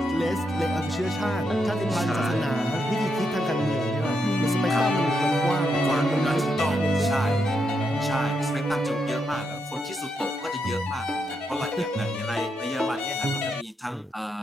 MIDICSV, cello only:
0, 0, Header, 1, 2, 480
1, 0, Start_track
1, 0, Key_signature, 2, "major"
1, 0, Tempo, 427655
1, 201, Time_signature, 3, 2, 24, 8
1, 7881, Tempo, 459770
1, 10281, Tempo, 437318
1, 13161, Tempo, 425532
1, 15047, End_track
2, 0, Start_track
2, 0, Title_t, "Cello"
2, 0, Program_c, 0, 42
2, 0, Note_on_c, 0, 40, 42
2, 200, Note_on_c, 0, 42, 43
2, 217, Note_off_c, 0, 40, 0
2, 1159, Note_on_c, 0, 43, 40
2, 1176, Note_off_c, 0, 42, 0
2, 1637, Note_off_c, 0, 43, 0
2, 1644, Note_on_c, 0, 45, 46
2, 2605, Note_on_c, 0, 47, 42
2, 2621, Note_off_c, 0, 45, 0
2, 3082, Note_off_c, 0, 47, 0
2, 3088, Note_on_c, 0, 49, 50
2, 4035, Note_on_c, 0, 45, 51
2, 4052, Note_off_c, 0, 49, 0
2, 4507, Note_off_c, 0, 45, 0
2, 4514, Note_on_c, 0, 47, 54
2, 5485, Note_on_c, 0, 49, 60
2, 5502, Note_off_c, 0, 47, 0
2, 5953, Note_off_c, 0, 49, 0
2, 5960, Note_on_c, 0, 50, 64
2, 7376, Note_off_c, 0, 50, 0
2, 7407, Note_on_c, 0, 43, 57
2, 7884, Note_on_c, 0, 44, 52
2, 7900, Note_off_c, 0, 43, 0
2, 8353, Note_on_c, 0, 45, 51
2, 8368, Note_off_c, 0, 44, 0
2, 8832, Note_off_c, 0, 45, 0
2, 8839, Note_on_c, 0, 50, 49
2, 10045, Note_off_c, 0, 50, 0
2, 10284, Note_on_c, 0, 50, 59
2, 10665, Note_off_c, 0, 50, 0
2, 11736, Note_on_c, 0, 42, 66
2, 12113, Note_off_c, 0, 42, 0
2, 13165, Note_on_c, 0, 45, 67
2, 13542, Note_off_c, 0, 45, 0
2, 14611, Note_on_c, 0, 49, 75
2, 14988, Note_off_c, 0, 49, 0
2, 15047, End_track
0, 0, End_of_file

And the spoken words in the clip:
เลสเลเอ่อเชื้อชาติอืมชาติพันธุ์ใช่ศาสนาวิธีคิดทางการเมืองใช่ไหมมันสเปกตรัมมันมันกว้างอะกว้างมันลึกถูกต้องมันลึกใช่เออใช่สเปกตรัมจะเยอะมาก แล้วคนคิดสุดโต่งก็จะเยอะมากเหมือนกัน เพราะหลายอย่างอย่างในในเยอรมันเนี่ยฮะเขาจะมีทั้งเอ่